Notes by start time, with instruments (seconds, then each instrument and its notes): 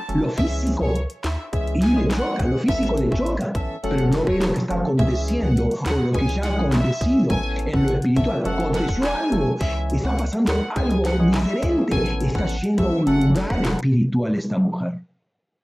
Already playing: violin section A5
0.08 analog synth bass F#1, synth stab F#3 A3 C#4 A4, closed hi-hat
0.37 analog synth bass C#2, synth stab E3 G#3 C#4 G#4, violin section E5, kick, closed hi-hat
0.67 closed hi-hat
0.81 analog synth bass C#2, violin section C#5
0.96 closed hi-hat
1.10 closed hi-hat
1.24 analog synth bass D#2, violin section E5, snare, clap, closed hi-hat
1.53 analog synth bass C#2, synth stab E3 G#3 C#4 G#4, violin section E5, kick, closed hi-hat
1.68 closed hi-hat
1.82 violin section G#5, snare, closed hi-hat
1.96 analog synth bass B1, synth stab E3 G#3 C#4 G#4
2.11 violin section F#5, snare, clap, closed hi-hat
2.39 analog synth bass C#2, synth stab E3 G#3 C#4 G#4, kick, closed hi-hat
2.68 analog synth bass A1, synth stab E3 B3 C#4 A4, violin section E5, kick, closed hi-hat
2.83 closed hi-hat
2.97 closed hi-hat
3.11 analog synth bass A1, synth stab E3 B3 C#4 A4, violin section E5, kick
3.26 closed hi-hat
3.41 closed hi-hat
3.55 analog synth bass B1, synth stab E3 B3 C#4 A4, violin section E5, kick, closed hi-hat
3.83 analog synth bass F#1, synth stab F#3 A3 C#4 A4, violin section F#5, closed hi-hat
3.98 closed hi-hat
4.13 snare, closed hi-hat
4.27 analog synth bass E1, violin section C#5, kick, cross-stick
4.41 snare, clap, closed hi-hat
4.56 closed hi-hat
4.70 analog synth bass F#1, synth stab F#3 A3 C#4 A4, closed hi-hat
4.99 analog synth bass C#2, synth stab E3 G#3 C#4 G#4, violin section E5, kick, closed hi-hat
5.28 closed hi-hat
5.42 analog synth bass C#2, violin section F#5
5.57 closed hi-hat
5.71 closed hi-hat
5.86 analog synth bass D#2, violin section F#5, snare, clap, closed hi-hat
6.14 analog synth bass C#2, synth stab E3 G#3 C#4 G#4, violin section G#5, kick, closed hi-hat
6.29 closed hi-hat
6.43 violin section F#5, snare, closed hi-hat
6.58 analog synth bass B1, synth stab E3 G#3 C#4 G#4
6.72 violin section E5, snare, clap, closed hi-hat
7.01 analog synth bass C#2, synth stab E3 G#3 C#4 G#4, kick, closed hi-hat
7.30 analog synth bass A1, synth stab E3 B3 C#4 A4, violin section G#5, kick, closed hi-hat
7.59 closed hi-hat
7.73 analog synth bass A1, synth stab E3 B3 C#4 A4, violin section F#5, kick
7.88 closed hi-hat
8.02 closed hi-hat
8.16 analog synth bass B1, synth stab E3 B3 C#4 A4, violin section E5, kick, closed hi-hat
8.45 analog synth bass F#1, synth stab F#3 A3 C#4 A4, violin section F#5, closed hi-hat
8.60 closed hi-hat
8.74 violin section F#5, snare, closed hi-hat
8.89 analog synth bass E1, kick
9.03 violin section G#5, snare, clap, closed hi-hat
9.32 analog synth bass F#1, synth stab F#3 A3 C#4 A4, closed hi-hat
9.60 analog synth bass C#2, synth stab E3 G#3 C#4 G#4, violin section E5, kick, closed hi-hat
9.90 closed hi-hat
10.04 analog synth bass C#2, violin section F#5
10.19 closed hi-hat
10.33 closed hi-hat
10.47 analog synth bass D#2, violin section F#5, snare, clap, closed hi-hat
10.76 analog synth bass C#2, synth stab E3 G#3 C#4 G#4, violin section G#5, kick, closed hi-hat
10.91 closed hi-hat
11.05 violin section F#5, snare, closed hi-hat
11.19 analog synth bass B1, synth stab E3 G#3 C#4 G#4
11.34 violin section E5, snare, clap, closed hi-hat
11.62 analog synth bass C#2, synth stab E3 G#3 C#4 G#4, kick, closed hi-hat
11.91 analog synth bass A1, synth stab E3 B3 C#4 A4, violin section G#5, kick, closed hi-hat
12.06 closed hi-hat
12.21 closed hi-hat
12.34 analog synth bass A1, synth stab E3 B3 C#4 A4, violin section F#5, kick
12.49 closed hi-hat
12.64 closed hi-hat
12.78 analog synth bass B1, synth stab E3 B3 C#4 A4, violin section E5, kick, closed hi-hat
13.06 analog synth bass F#1, synth stab F#3 A3 C#4 A4, violin section F#5, closed hi-hat
13.21 closed hi-hat
13.36 snare, closed hi-hat
13.50 analog synth bass E1, violin section F#5, kick, cross-stick
13.65 snare, clap, closed hi-hat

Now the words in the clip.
lo físico y le choca, lo físico le choca pero no ve lo que está aconteciendo o lo que ya ha acontecido en lo espiritual. Aconteció algo, está pasando algo diferente, está yendo a un lugar espiritual esta mujer.